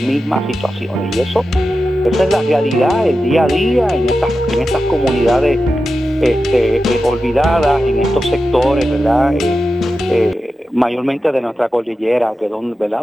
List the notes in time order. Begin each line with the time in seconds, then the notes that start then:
Already playing: A2
0.36 G3 A#3 F4 A4
0.53 G2, kick, ride
0.95 G3 A#3 F4 A4
1.12 F2, kick, hi-hat pedal, ride
1.52 F#4, kick, ride
1.72 D2
2.12 A4, snare
2.31 A2, kick, hi-hat pedal, ride
2.71 D3 A3 C4 F4 F#4, ride
2.90 F#2, kick, ride
3.31 D3 A3 C4 F#4
3.49 D2 F#4, kick, hi-hat pedal, ride
3.89 F#4, ride
4.08 C2 A#4, kick, ride
4.28 snare
4.48 snare
4.67 A1, kick, hi-hat pedal, ride
4.71 G4
5.07 D#3 A#3 D4, ride
5.26 A#1 F4, kick, snare
5.66 D#3 A#3 D4 D#4, kick
5.85 C2, kick, hi-hat pedal, ride
6.26 G4, ride
6.45 G1, kick, ride
6.84 A#4, snare, ride
7.04 A1, hi-hat pedal
7.44 G3 A#3 F4 A4, kick, ride
7.63 A#1 G4, kick, ride
8.03 G3 A#3 F4 A4, snare
8.22 C2 F4, kick, hi-hat pedal, ride
8.62 D4, ride
8.81 D2, kick, ride
9.40 F2 F4, kick, hi-hat pedal, ride
9.81 snare
9.99 F#2 F#4, kick, ride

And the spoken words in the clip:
mismas situaciones. Y eso, esa es la realidad, el día a día en estas, en estas comunidades este, eh, olvidadas, en estos sectores, ¿verdad? Eh, eh, mayormente de nuestra cordillera, que donde, ¿verdad?